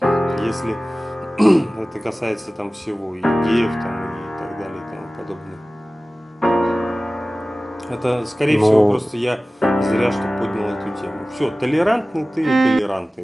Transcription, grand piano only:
0, 0, Header, 1, 2, 480
1, 0, Start_track
1, 0, Key_signature, -4, "minor"
1, 0, Tempo, 500000
1, 12279, End_track
2, 0, Start_track
2, 0, Title_t, "Grand piano"
2, 0, Program_c, 0, 0
2, 15, Note_on_c, 0, 60, 39
2, 25, Note_on_c, 0, 65, 40
2, 26, Note_on_c, 0, 48, 40
2, 27, Note_on_c, 0, 41, 40
2, 33, Note_on_c, 0, 67, 38
2, 43, Note_on_c, 0, 68, 42
2, 246, Control_c, 0, 64, 127
2, 3060, Note_off_c, 0, 60, 0
2, 3065, Note_off_c, 0, 48, 0
2, 3065, Note_off_c, 0, 65, 0
2, 3066, Note_off_c, 0, 41, 0
2, 3069, Note_off_c, 0, 67, 0
2, 3074, Note_off_c, 0, 68, 0
2, 3102, Note_on_c, 0, 58, 46
2, 3110, Note_on_c, 0, 63, 38
2, 3115, Note_on_c, 0, 39, 46
2, 3116, Note_on_c, 0, 46, 45
2, 3116, Note_on_c, 0, 67, 41
2, 3121, Control_c, 0, 64, 0
2, 3129, Note_on_c, 0, 70, 51
2, 3286, Control_c, 0, 64, 127
2, 6139, Note_off_c, 0, 58, 0
2, 6143, Note_off_c, 0, 63, 0
2, 6146, Note_off_c, 0, 39, 0
2, 6146, Note_off_c, 0, 46, 0
2, 6146, Note_off_c, 0, 67, 0
2, 6153, Note_off_c, 0, 70, 0
2, 6161, Note_on_c, 0, 58, 44
2, 6169, Note_on_c, 0, 61, 38
2, 6171, Note_on_c, 0, 41, 43
2, 6172, Note_on_c, 0, 34, 42
2, 6178, Note_on_c, 0, 65, 44
2, 6189, Note_on_c, 0, 70, 55
2, 6193, Control_c, 0, 64, 0
2, 6343, Control_c, 0, 64, 127
2, 9205, Note_off_c, 0, 58, 0
2, 9209, Note_off_c, 0, 61, 0
2, 9210, Note_off_c, 0, 34, 0
2, 9210, Note_off_c, 0, 41, 0
2, 9213, Note_off_c, 0, 65, 0
2, 9219, Note_off_c, 0, 70, 0
2, 9233, Note_on_c, 0, 55, 48
2, 9240, Note_on_c, 0, 60, 43
2, 9244, Note_on_c, 0, 43, 46
2, 9247, Note_on_c, 0, 36, 47
2, 9249, Note_on_c, 0, 64, 41
2, 9258, Note_on_c, 0, 67, 53
2, 9265, Control_c, 0, 64, 0
2, 9445, Control_c, 0, 64, 127
2, 12277, Note_off_c, 0, 55, 0
2, 12279, Note_off_c, 0, 36, 0
2, 12279, Note_off_c, 0, 43, 0
2, 12279, Note_off_c, 0, 60, 0
2, 12279, Note_off_c, 0, 64, 0
2, 12279, Note_off_c, 0, 67, 0
2, 12279, End_track
0, 0, End_of_file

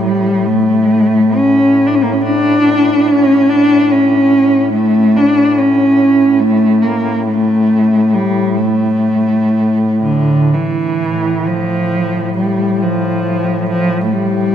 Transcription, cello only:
0, 0, Header, 1, 2, 480
1, 0, Start_track
1, 0, Tempo, 877193
1, 254, Time_signature, 4, 2, 24, 8
1, 1212, Tempo, 839161
1, 3612, Tempo, 863309
1, 4572, Tempo, 913242
1, 5052, Tempo, 975610
1, 6012, Tempo, 887574
1, 7927, End_track
2, 0, Start_track
2, 0, Title_t, "Cello"
2, 0, Program_c, 0, 42
2, 20, Note_on_c, 0, 55, 83
2, 254, Note_on_c, 0, 57, 83
2, 262, Note_off_c, 0, 55, 0
2, 741, Note_on_c, 0, 61, 82
2, 750, Note_off_c, 0, 57, 0
2, 1020, Note_on_c, 0, 62, 69
2, 1028, Note_off_c, 0, 61, 0
2, 1066, Note_on_c, 0, 61, 74
2, 1074, Note_off_c, 0, 62, 0
2, 1113, Note_on_c, 0, 58, 62
2, 1121, Note_off_c, 0, 61, 0
2, 1162, Note_on_c, 0, 61, 68
2, 1170, Note_off_c, 0, 58, 0
2, 1215, Note_on_c, 0, 62, 97
2, 1223, Note_off_c, 0, 61, 0
2, 1704, Note_on_c, 0, 61, 94
2, 1713, Note_off_c, 0, 62, 0
2, 1943, Note_on_c, 0, 62, 96
2, 1952, Note_off_c, 0, 61, 0
2, 2184, Note_on_c, 0, 61, 87
2, 2193, Note_off_c, 0, 62, 0
2, 2645, Note_off_c, 0, 61, 0
2, 2649, Note_on_c, 0, 57, 86
2, 2900, Note_on_c, 0, 62, 90
2, 2908, Note_off_c, 0, 57, 0
2, 3137, Note_on_c, 0, 61, 83
2, 3146, Note_off_c, 0, 62, 0
2, 3602, Note_on_c, 0, 57, 90
2, 3611, Note_off_c, 0, 61, 0
2, 3840, Note_on_c, 0, 58, 76
2, 3848, Note_off_c, 0, 57, 0
2, 4084, Note_off_c, 0, 58, 0
2, 4090, Note_on_c, 0, 57, 81
2, 4570, Note_on_c, 0, 55, 79
2, 4578, Note_off_c, 0, 57, 0
2, 4801, Note_on_c, 0, 57, 76
2, 4809, Note_off_c, 0, 55, 0
2, 5532, Note_off_c, 0, 57, 0
2, 5536, Note_on_c, 0, 50, 78
2, 5784, Note_on_c, 0, 52, 76
2, 5791, Note_off_c, 0, 50, 0
2, 6266, Note_on_c, 0, 53, 85
2, 6274, Note_off_c, 0, 52, 0
2, 6749, Note_off_c, 0, 53, 0
2, 6754, Note_on_c, 0, 55, 70
2, 6997, Note_on_c, 0, 53, 77
2, 7005, Note_off_c, 0, 55, 0
2, 7464, Note_off_c, 0, 53, 0
2, 7470, Note_on_c, 0, 53, 81
2, 7650, Note_off_c, 0, 53, 0
2, 7653, Note_on_c, 0, 57, 57
2, 7700, Note_on_c, 0, 55, 80
2, 7708, Note_off_c, 0, 57, 0
2, 7927, Note_off_c, 0, 55, 0
2, 7927, End_track
0, 0, End_of_file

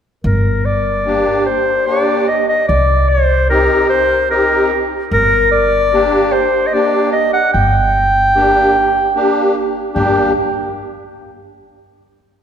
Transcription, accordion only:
0, 0, Header, 1, 2, 480
1, 0, Start_track
1, 0, Key_signature, -2, "minor"
1, 0, Tempo, 810811
1, 149, Time_signature, 3, 2, 24, 8
1, 4469, Tempo, 802139
1, 7387, End_track
2, 0, Start_track
2, 0, Title_t, "Accordion"
2, 0, Program_c, 0, 21
2, 626, Note_on_c, 0, 58, 67
2, 629, Note_on_c, 0, 62, 64
2, 629, Note_on_c, 0, 67, 73
2, 868, Note_off_c, 0, 58, 0
2, 869, Note_off_c, 0, 62, 0
2, 869, Note_off_c, 0, 67, 0
2, 1102, Note_on_c, 0, 58, 57
2, 1105, Note_on_c, 0, 62, 56
2, 1106, Note_on_c, 0, 67, 61
2, 1346, Note_off_c, 0, 58, 0
2, 1347, Note_off_c, 0, 62, 0
2, 1348, Note_off_c, 0, 67, 0
2, 2071, Note_on_c, 0, 63, 64
2, 2073, Note_on_c, 0, 60, 65
2, 2074, Note_on_c, 0, 67, 75
2, 2311, Note_off_c, 0, 63, 0
2, 2312, Note_off_c, 0, 60, 0
2, 2312, Note_off_c, 0, 67, 0
2, 2546, Note_on_c, 0, 60, 59
2, 2548, Note_on_c, 0, 63, 60
2, 2551, Note_on_c, 0, 67, 69
2, 2788, Note_off_c, 0, 60, 0
2, 2789, Note_off_c, 0, 63, 0
2, 2790, Note_off_c, 0, 67, 0
2, 3513, Note_on_c, 0, 58, 67
2, 3513, Note_on_c, 0, 62, 58
2, 3513, Note_on_c, 0, 67, 82
2, 3750, Note_off_c, 0, 58, 0
2, 3750, Note_off_c, 0, 62, 0
2, 3750, Note_off_c, 0, 67, 0
2, 3988, Note_on_c, 0, 58, 60
2, 3990, Note_on_c, 0, 62, 47
2, 3990, Note_on_c, 0, 67, 65
2, 4227, Note_off_c, 0, 58, 0
2, 4228, Note_off_c, 0, 62, 0
2, 4228, Note_off_c, 0, 67, 0
2, 4951, Note_on_c, 0, 58, 71
2, 4952, Note_on_c, 0, 67, 76
2, 4954, Note_on_c, 0, 62, 62
2, 5190, Note_off_c, 0, 58, 0
2, 5191, Note_off_c, 0, 67, 0
2, 5192, Note_off_c, 0, 62, 0
2, 5426, Note_on_c, 0, 58, 71
2, 5429, Note_on_c, 0, 62, 69
2, 5430, Note_on_c, 0, 67, 77
2, 5668, Note_off_c, 0, 58, 0
2, 5670, Note_off_c, 0, 62, 0
2, 5670, Note_off_c, 0, 67, 0
2, 5899, Note_on_c, 0, 62, 69
2, 5901, Note_on_c, 0, 67, 79
2, 5902, Note_on_c, 0, 58, 69
2, 6127, Note_off_c, 0, 62, 0
2, 6129, Note_off_c, 0, 58, 0
2, 6129, Note_off_c, 0, 67, 0
2, 7387, End_track
0, 0, End_of_file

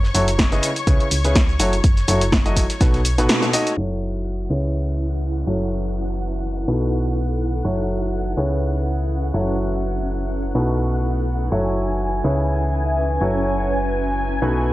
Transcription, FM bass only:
0, 0, Header, 1, 2, 480
1, 0, Start_track
1, 0, Tempo, 483871
1, 1825, Time_signature, 4, 2, 24, 8
1, 14605, End_track
2, 0, Start_track
2, 0, Title_t, "FM bass"
2, 0, Program_c, 0, 39
2, 0, Note_on_c, 0, 30, 101
2, 112, Note_off_c, 0, 30, 0
2, 143, Note_on_c, 0, 30, 101
2, 598, Note_off_c, 0, 30, 0
2, 864, Note_on_c, 0, 37, 81
2, 976, Note_off_c, 0, 37, 0
2, 1104, Note_on_c, 0, 37, 78
2, 1585, Note_on_c, 0, 30, 102
2, 1600, Note_off_c, 0, 37, 0
2, 1792, Note_off_c, 0, 30, 0
2, 1825, Note_on_c, 0, 30, 98
2, 2032, Note_off_c, 0, 30, 0
2, 2063, Note_on_c, 0, 30, 99
2, 2644, Note_off_c, 0, 30, 0
2, 2785, Note_on_c, 0, 35, 97
2, 3156, Note_on_c, 0, 33, 101
2, 3171, Note_off_c, 0, 35, 0
2, 3248, Note_off_c, 0, 33, 0
2, 3744, Note_on_c, 0, 30, 88
2, 4443, Note_off_c, 0, 30, 0
2, 4464, Note_on_c, 0, 37, 84
2, 5403, Note_off_c, 0, 37, 0
2, 5425, Note_on_c, 0, 30, 88
2, 6604, Note_off_c, 0, 30, 0
2, 6625, Note_on_c, 0, 35, 86
2, 7564, Note_off_c, 0, 35, 0
2, 7586, Note_on_c, 0, 30, 86
2, 8284, Note_off_c, 0, 30, 0
2, 8306, Note_on_c, 0, 37, 86
2, 9244, Note_off_c, 0, 37, 0
2, 9265, Note_on_c, 0, 30, 88
2, 10444, Note_off_c, 0, 30, 0
2, 10465, Note_on_c, 0, 35, 87
2, 11404, Note_off_c, 0, 35, 0
2, 11426, Note_on_c, 0, 30, 88
2, 12124, Note_off_c, 0, 30, 0
2, 12144, Note_on_c, 0, 37, 86
2, 13083, Note_off_c, 0, 37, 0
2, 13104, Note_on_c, 0, 30, 88
2, 14283, Note_off_c, 0, 30, 0
2, 14305, Note_on_c, 0, 35, 87
2, 14605, Note_off_c, 0, 35, 0
2, 14605, End_track
0, 0, End_of_file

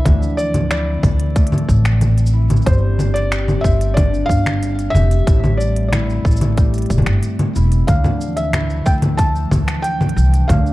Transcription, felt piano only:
0, 0, Header, 1, 2, 480
1, 0, Start_track
1, 0, Key_signature, -1, "minor"
1, 0, Tempo, 652174
1, 40, Time_signature, 4, 2, 24, 8
1, 7894, End_track
2, 0, Start_track
2, 0, Title_t, "Felt piano"
2, 0, Program_c, 0, 0
2, 0, Note_on_c, 0, 76, 106
2, 247, Note_off_c, 0, 76, 0
2, 274, Note_on_c, 0, 74, 98
2, 510, Note_off_c, 0, 74, 0
2, 521, Note_on_c, 0, 74, 88
2, 1691, Note_off_c, 0, 74, 0
2, 1960, Note_on_c, 0, 72, 92
2, 2310, Note_on_c, 0, 74, 110
2, 2331, Note_off_c, 0, 72, 0
2, 2650, Note_off_c, 0, 74, 0
2, 2657, Note_on_c, 0, 76, 98
2, 2899, Note_on_c, 0, 74, 94
2, 2916, Note_off_c, 0, 76, 0
2, 3133, Note_on_c, 0, 77, 118
2, 3157, Note_off_c, 0, 74, 0
2, 3609, Note_on_c, 0, 76, 127
2, 3641, Note_off_c, 0, 77, 0
2, 4102, Note_on_c, 0, 74, 88
2, 4119, Note_off_c, 0, 76, 0
2, 4319, Note_off_c, 0, 74, 0
2, 4330, Note_on_c, 0, 74, 79
2, 5516, Note_off_c, 0, 74, 0
2, 5795, Note_on_c, 0, 77, 93
2, 6157, Note_on_c, 0, 76, 89
2, 6168, Note_off_c, 0, 77, 0
2, 6519, Note_on_c, 0, 79, 98
2, 6529, Note_off_c, 0, 76, 0
2, 6573, Note_off_c, 0, 79, 0
2, 6752, Note_on_c, 0, 81, 102
2, 7207, Note_off_c, 0, 81, 0
2, 7230, Note_on_c, 0, 79, 99
2, 7686, Note_off_c, 0, 79, 0
2, 7711, Note_on_c, 0, 77, 87
2, 7894, Note_off_c, 0, 77, 0
2, 7894, End_track
0, 0, End_of_file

